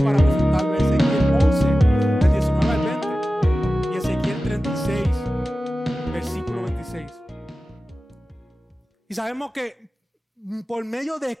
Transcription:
0.00 0.31 C#3 loud
0.00 0.13 F#3 loud
0.00 0.14 B3 medium
0.00 0.14 G#4 loud
0.17 1.35 F3 medium
0.17 1.35 B3 medium
0.17 0.49 B3 loud
0.17 0.49 D#4 loud
0.17 1.01 D#4 loud
0.17 1.36 D#4 medium
0.17 0.49 F4 medium
0.17 0.49 A#4 loud
0.17 1.36 A#4 loud
0.17 kick loud
0.17 closed hi-hat soft
0.39 0.55 C#2 medium
0.39 closed hi-hat soft
0.59 closed hi-hat medium
0.79 0.96 C#2 medium
0.79 1.10 B3 medium
0.79 1.10 D#4 medium
0.79 1.10 F4 medium
0.79 1.10 A#4 medium
0.79 closed hi-hat medium
1.00 1.82 C#4 loud
1.00 snare loud
1.00 closed hi-hat soft
1.20 1.36 C#2 medium
1.20 closed hi-hat soft
1.39 3.37 F3 medium
1.39 3.38 B3 medium
1.39 3.38 D#4 medium
1.39 3.39 A#4 loud
1.39 muted clean electric guitar stroke soft
1.39 kick medium
1.39 closed hi-hat medium
1.60 1.77 C#2 loud
1.60 closed hi-hat soft
1.80 2.14 G#2 medium
1.80 2.31 B3 medium
1.80 2.23 B3 loud
1.80 2.32 D#4 medium
1.80 2.32 F4 medium
1.80 2.32 C#5 medium
1.80 kick loud
1.80 closed hi-hat soft
2.02 closed hi-hat soft
2.21 2.76 C#2 medium
2.21 3.04 D#4 loud
2.21 kick loud
2.21 closed hi-hat medium
2.42 closed hi-hat soft
2.62 snare loud
2.62 closed hi-hat medium
2.82 3.13 B3 medium
2.82 3.13 D#4 medium
2.82 3.13 F4 medium
2.82 3.13 A#4 loud
2.82 closed hi-hat soft
3.03 3.44 G#4 loud
3.03 closed hi-hat medium
3.23 closed hi-hat medium
3.41 4.59 D#3 medium
3.41 4.60 B3 medium
3.41 3.73 C#4 loud
3.41 4.60 C#4 medium
3.41 3.74 D#4 loud
3.41 4.03 F#4 loud
3.41 3.74 A#4 loud
3.41 4.60 A#4 loud
3.41 muted fretless electric bass stroke soft
3.41 kick loud
3.41 closed hi-hat medium
3.63 3.80 B1 medium
3.63 closed hi-hat soft
3.83 closed hi-hat medium
4.04 4.20 B1 medium
4.04 4.34 C#4 medium
4.04 4.35 D#4 loud
4.04 4.35 D#4 medium
4.04 4.35 C#5 loud
4.04 closed hi-hat medium
4.24 snare loud
4.24 closed hi-hat medium
4.44 4.61 B1 medium
4.44 closed hi-hat soft
4.63 6.62 D#3 loud
4.63 6.62 B3 medium
4.63 5.07 C#4 loud
4.63 6.63 C#4 medium
4.63 6.63 A#4 loud
4.63 muted clean electric guitar stroke soft
4.63 snare medium
4.63 closed hi-hat medium
4.85 5.01 B1 loud
4.85 closed hi-hat soft
5.05 6.28 B3 loud
5.05 5.56 C#4 medium
5.05 5.56 D#4 medium
5.05 5.56 A#4 loud
5.05 muted fretless electric bass stroke soft
5.05 kick loud
5.05 closed hi-hat medium
5.26 5.42 B1 medium
5.26 closed hi-hat soft
5.46 closed hi-hat medium
5.66 closed hi-hat soft
5.86 snare loud
5.86 closed hi-hat soft
6.07 6.39 D#2 loud
6.07 6.37 C#4 medium
6.07 6.37 D#4 medium
6.07 6.37 A#4 loud
6.07 closed hi-hat soft
6.27 6.69 F#4 loud
6.27 closed hi-hat medium
6.47 6.80 A#2 loud
6.47 closed hi-hat medium
6.66 7.83 G#3 medium
6.66 7.84 C#4 medium
6.66 6.98 C#4 loud
6.66 7.28 F4 loud
6.66 7.84 F4 medium
6.66 6.98 G#4 loud
6.66 6.98 A#4 loud
6.66 7.85 A#4 loud
6.66 kick loud
6.66 closed hi-hat medium
6.88 7.04 A#1 loud
6.88 closed hi-hat soft
7.08 closed hi-hat medium
7.28 7.45 A#1 medium
7.28 7.58 C#4 medium
7.28 7.91 D#4 medium
7.28 7.59 G#4 medium
7.28 7.59 A#4 loud
7.28 closed hi-hat medium
7.48 snare loud
7.48 closed hi-hat medium
7.69 7.85 A#1 medium
7.69 closed hi-hat soft
7.87 9.86 G#3 medium
7.87 9.86 C#4 medium
7.87 9.11 C#4 medium
7.87 9.87 F4 medium
7.87 9.88 A#4 loud
7.87 muted clean electric guitar stroke soft
7.87 kick medium
7.87 closed hi-hat medium
8.09 8.26 A#1 loud
8.09 closed hi-hat medium
8.29 8.84 A#1 medium
8.29 8.80 C#4 medium
8.29 8.81 G#4 medium
8.29 8.81 A#4 medium
8.29 kick loud
8.29 closed hi-hat medium
8.50 closed hi-hat soft
8.70 kick loud
8.70 closed hi-hat loud
8.90 muted fretless electric bass stroke soft
8.90 closed hi-hat medium
9.11 9.27 A#1 loud
9.11 snare loud
9.11 closed hi-hat medium
9.31 9.53 A#1 medium
9.31 9.61 C#4 medium
9.31 9.61 G#4 medium
9.31 9.62 C#5 medium
9.31 closed hi-hat soft
9.51 9.84 A#2 medium
9.51 closed hi-hat medium
9.72 closed hi-hat medium

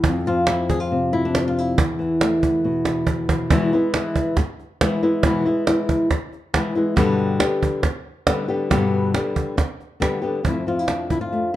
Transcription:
0.04 1.76 F2 medium
0.04 cajon bass medium
0.26 1.76 F3 medium
0.26 0.48 F4 medium
0.26 cajon slap soft
0.47 0.69 E4 medium
0.47 cajon slap loud
0.70 0.80 G#4 medium
0.70 cajon bass medium
0.80 1.13 F4 medium
0.92 1.76 C3 medium
1.13 1.35 E4 medium
1.25 1.79 D4 medium
1.35 1.46 E4 medium
1.35 cajon slap medium
1.48 1.58 F4 medium
1.57 3.07 E4 medium
1.57 cajon slap soft
1.78 3.49 E2 medium
1.78 cajon bass loud
1.99 3.48 E3 medium
1.99 cajon slap soft
2.21 3.49 A3 soft
2.21 cajon slap medium
2.43 2.86 B3 soft
2.43 cajon bass medium
2.65 3.49 B2 medium
2.85 3.30 B3 soft
2.85 cajon slap medium
3.07 3.51 E4 soft
3.07 cajon bass medium
3.29 3.51 B3 soft
3.29 cajon bass medium
3.50 3.72 E2 medium
3.50 3.72 B2 medium
3.50 3.72 E3 medium
3.50 3.73 G#3 medium
3.50 3.73 B3 medium
3.50 3.72 E4 medium
3.50 cajon bass loud
3.72 3.95 E3 medium
3.72 3.95 G#3 medium
3.72 3.94 B3 medium
3.72 3.93 E4 medium
3.72 cajon slap soft
3.94 4.38 E3 soft
3.94 4.38 G#3 medium
3.94 4.37 B3 medium
3.94 4.37 E4 medium
3.94 cajon slap loud
4.16 cajon bass medium
4.37 muted nylon-string guitar stroke medium
4.37 cajon bass loud
4.37 cajon slap soft
4.60 cajon slap soft
4.81 5.02 E3 medium
4.81 5.02 G#3 medium
4.81 5.02 B3 medium
4.81 5.02 E4 medium
4.81 cajon bass medium
4.81 cajon slap loud
5.03 5.24 E3 soft
5.03 5.24 G#3 medium
5.03 5.24 B3 medium
5.03 5.24 E4 medium
5.23 5.45 E2 medium
5.23 5.46 B2 medium
5.23 5.46 E3 medium
5.23 5.46 G#3 medium
5.23 5.45 B3 medium
5.23 5.44 E4 medium
5.23 cajon bass loud
5.46 5.68 E3 soft
5.46 5.67 G#3 medium
5.46 5.67 B3 medium
5.46 5.66 E4 medium
5.46 cajon slap soft
5.67 6.10 E3 soft
5.67 6.10 G#3 medium
5.67 6.11 B3 medium
5.67 6.10 E4 medium
5.67 cajon slap loud
5.89 cajon bass medium
6.11 muted nylon-string guitar stroke medium
6.11 cajon bass medium
6.11 cajon slap soft
6.33 cajon slap soft
6.54 6.75 E3 medium
6.54 6.75 G#3 medium
6.54 6.75 B3 medium
6.54 6.74 E4 medium
6.54 cajon bass medium
6.54 cajon slap loud
6.75 6.97 E3 soft
6.75 6.97 G#3 medium
6.75 6.97 B3 medium
6.75 6.96 E4 medium
6.96 7.39 G2 medium
6.96 7.39 B2 medium
6.96 7.40 D3 medium
6.96 7.40 G3 medium
6.96 7.39 B3 medium
6.96 7.38 G4 medium
6.96 cajon bass loud
7.19 cajon slap soft
7.40 7.83 D3 soft
7.40 7.83 G3 medium
7.40 7.83 B3 medium
7.40 7.83 G4 medium
7.40 cajon slap loud
7.63 cajon bass medium
7.83 muted nylon-string guitar stroke medium
7.83 cajon bass loud
7.83 cajon slap soft
8.27 8.48 D3 medium
8.27 8.48 G3 medium
8.27 8.47 B3 medium
8.27 8.47 G4 medium
8.27 cajon bass medium
8.27 cajon slap medium
8.48 8.70 D3 medium
8.48 8.70 G3 soft
8.48 8.70 B3 medium
8.48 8.70 G4 medium
8.70 9.13 G2 medium
8.70 9.14 B2 medium
8.70 9.14 D3 medium
8.70 9.14 G3 medium
8.70 9.14 B3 medium
8.70 9.13 G4 loud
8.70 cajon bass loud
9.14 9.57 D3 medium
9.14 9.57 G3 medium
9.14 9.57 B3 medium
9.14 9.57 G4 medium
9.14 cajon slap medium
9.36 cajon bass medium
9.57 muted nylon-string guitar stroke medium
9.57 cajon bass loud
9.57 cajon slap soft
9.80 cajon slap soft
10.00 10.21 D3 medium
10.00 10.22 G3 medium
10.00 10.22 B3 medium
10.00 10.21 G4 medium
10.00 cajon bass medium
10.00 cajon slap medium
10.22 10.44 D3 soft
10.22 10.44 G3 soft
10.22 10.44 B3 medium
10.22 10.43 G4 medium
10.44 11.56 F2 medium
10.44 10.66 F3 soft
10.44 11.32 A3 soft
10.44 10.89 C4 soft
10.44 10.68 E4 medium
10.44 cajon bass medium
10.67 11.56 F3 medium
10.67 10.79 F4 medium
10.79 11.09 E4 medium
10.88 11.54 D4 medium
10.88 cajon slap medium
11.10 11.21 E4 medium
11.10 cajon bass medium
11.21 11.54 F4 medium
11.32 11.56 A3 soft
11.32 cajon slap soft

